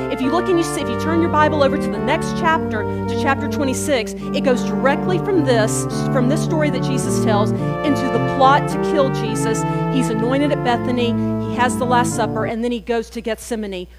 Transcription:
0.00 0.22 A4 medium
0.00 0.24 F5 medium
0.23 0.51 A#2 medium
0.23 0.51 A#4 medium
0.23 0.78 D5 medium
0.51 0.79 D3 medium
0.51 0.78 F4 medium
0.79 1.66 G2 medium
0.79 1.10 G3 medium
0.79 1.32 A#4 medium
0.79 1.32 D5 medium
1.08 1.36 F3 medium
1.36 1.64 D#3 medium
1.36 1.94 G4 medium
1.36 1.92 C5 medium
1.65 1.92 D#2 medium
1.65 1.94 G3 medium
1.93 2.48 D2 medium
1.93 2.20 A3 medium
1.93 2.49 F#4 medium
1.93 2.49 A4 medium
2.21 2.49 F#3 medium
2.49 3.89 G2 medium
2.49 2.77 A#3 medium
2.49 3.89 A#4 medium
2.78 3.06 G3 soft
3.06 3.34 A#3 medium
3.35 3.63 A3 medium
3.63 3.91 G3 medium
3.92 4.20 G3 soft
4.20 5.86 D3 medium
4.20 5.01 G3 medium
4.20 5.30 A#3 medium
4.20 4.33 G4 medium
4.49 4.77 D4 medium
4.78 5.07 F4 medium
5.05 5.18 D3 medium
5.05 5.35 G4 medium
5.33 5.89 C3 medium
5.33 6.44 C4 medium
5.33 5.62 A4 medium
5.63 5.90 G4 medium
5.90 6.73 D3 medium
5.90 6.45 A3 medium
5.90 6.18 F#4 medium
6.19 6.46 G4 medium
6.46 7.04 F#3 medium
6.46 7.57 A3 medium
6.46 6.77 A4 medium
6.74 7.02 D3 medium
6.74 7.03 F#4 medium
7.02 7.58 A#2 medium
7.02 7.58 G3 medium
7.02 7.31 G4 medium
7.32 7.44 D4 medium
7.58 7.71 D3 medium
7.58 8.72 F3 medium
7.58 8.73 A4 medium
7.58 8.42 D5 medium
7.86 7.99 A2 medium
8.14 8.27 C3 medium
8.42 8.70 D3 medium
8.42 8.70 A4 medium
8.71 8.83 E3 medium
8.71 9.10 G3 medium
8.71 9.26 G4 medium
8.71 9.26 A#4 medium
8.99 9.28 D3 medium
9.27 9.54 C#3 medium
9.27 10.38 E3 medium
9.27 9.82 A4 medium
9.27 10.10 A4 medium
9.55 9.84 D3 medium
9.83 10.11 E3 medium
9.83 10.95 A4 medium
10.11 10.39 C#3 medium
10.11 10.25 A4 medium
10.40 10.67 D3 medium
10.40 10.96 F3 medium
10.40 10.96 F4 medium
10.68 10.96 A2 medium
10.96 11.50 A2 medium
10.96 11.78 A3 medium
10.96 11.50 E4 medium
11.53 11.81 G2 medium
11.53 12.10 E4 medium
11.82 12.12 A2 medium
11.82 12.10 E3 medium
12.10 12.50 A#2 medium
12.10 12.50 D3 medium
12.10 12.24 F4 medium
12.40 12.50 G4 medium

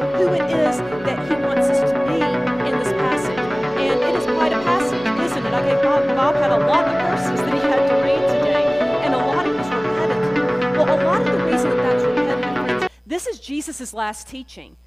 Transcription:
0.00 12.87 B2 medium
0.00 12.87 C#3 medium
0.00 0.05 D3 medium
0.00 12.87 F#3 medium
0.00 6.48 C#5 medium
0.00 0.55 C#5 loud
0.14 0.24 B2 medium
0.27 0.33 D3 medium
0.40 0.50 D4 medium
0.53 0.57 B2 medium
0.53 0.92 B4 medium
0.66 0.76 B3 medium
0.79 0.85 B2 medium
0.92 0.96 D3 medium
1.05 1.14 B2 medium
1.18 1.24 D3 medium
1.31 1.40 D4 medium
1.31 2.10 C#5 loud
1.44 1.47 B2 medium
1.57 1.66 B3 medium
1.69 1.76 B2 medium
1.82 1.86 D3 medium
1.95 2.05 B2 medium
2.08 2.15 D3 medium
2.08 2.62 B4 loud
2.21 2.31 D4 medium
2.34 2.38 B2 medium
2.47 2.57 B3 medium
2.60 2.66 B2 medium
2.60 2.87 A4 medium
2.73 2.77 D3 medium
2.86 2.95 B2 medium
2.86 3.13 G4 medium
2.99 3.05 D3 medium
3.12 3.21 D4 medium
3.12 3.91 A4 loud
3.25 3.28 B2 medium
3.38 3.47 B3 medium
3.50 3.57 B2 medium
3.63 3.67 D3 medium
3.76 3.86 B2 medium
3.89 3.96 D3 medium
3.89 4.17 B4 loud
4.02 4.12 D4 medium
4.15 4.19 B2 medium
4.15 4.68 A4 loud
4.28 4.38 B3 medium
4.41 4.45 B3 medium
4.54 4.58 A3 medium
4.67 4.71 B2 loud
4.67 5.06 B4 medium
4.80 4.89 D4 medium
4.92 4.96 B2 medium
5.06 5.12 A3 loud
5.18 5.28 B3 medium
5.31 5.38 B2 medium
5.44 5.54 B2 medium
5.44 6.23 C#5 medium
5.57 5.67 B2 medium
5.70 5.77 D3 medium
5.83 5.93 D4 medium
5.96 6.00 B2 medium
6.09 6.19 B3 medium
6.22 6.28 B2 medium
6.22 6.75 D5 medium
6.35 6.45 B2 medium
6.46 6.57 B2 medium
6.46 12.87 A4 medium
6.61 6.67 D3 medium
6.74 6.83 D4 medium
6.74 7.01 E5 loud
6.87 6.90 B2 medium
6.99 7.09 B3 medium
6.99 7.25 F#5 loud
7.13 7.19 B2 medium
7.25 7.35 B2 medium
7.38 7.48 B2 medium
7.51 7.58 D3 medium
7.51 8.30 C#5 medium
7.64 7.74 D4 medium
7.77 7.81 B2 medium
7.90 8.00 B3 medium
8.03 8.09 B2 medium
8.16 8.26 B2 medium
8.29 8.38 B2 medium
8.29 8.82 D5 loud
8.42 8.48 D3 medium
8.55 8.64 D4 medium
8.68 8.71 B2 medium
8.81 8.90 B3 medium
8.81 9.08 E5 loud
8.93 9.00 B2 medium
9.06 9.16 B2 medium
9.06 9.32 F#5 loud
9.19 9.29 B2 medium
9.33 9.39 D3 medium
9.45 9.55 D4 medium
9.58 9.62 B2 medium
9.58 10.37 A4 loud
9.71 9.81 B3 medium
9.84 9.91 B2 medium
9.97 10.07 B2 medium
10.10 10.20 B2 medium
10.23 10.29 D3 medium
10.36 10.45 D4 medium
10.36 10.89 B4 loud
10.49 10.53 B2 medium
10.62 10.71 B3 medium
10.74 10.81 B2 medium
10.87 10.97 B2 medium
10.87 11.15 C#5 loud
11.00 11.10 B2 medium
11.13 11.20 D3 medium
11.13 12.87 B4 loud
11.26 11.36 D4 medium
11.39 11.43 B2 medium
11.52 11.62 B3 medium
11.65 11.72 B2 medium
11.78 11.88 B2 medium
11.91 12.01 B2 medium
12.04 12.10 D3 medium
12.17 12.27 D4 medium
12.30 12.34 B2 medium
12.43 12.52 B3 medium
12.56 12.62 B2 medium
12.69 12.78 B2 loud
12.82 12.87 F#4 medium

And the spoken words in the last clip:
who it is that he wants us to be in this passage. And it is quite a passage, isn't it? I gave Bob, Bob had a lot of verses that he had to read today, and a lot of it was repetitive. Well, a lot of the reason that that's repetitive, friends, this is Jesus' last teaching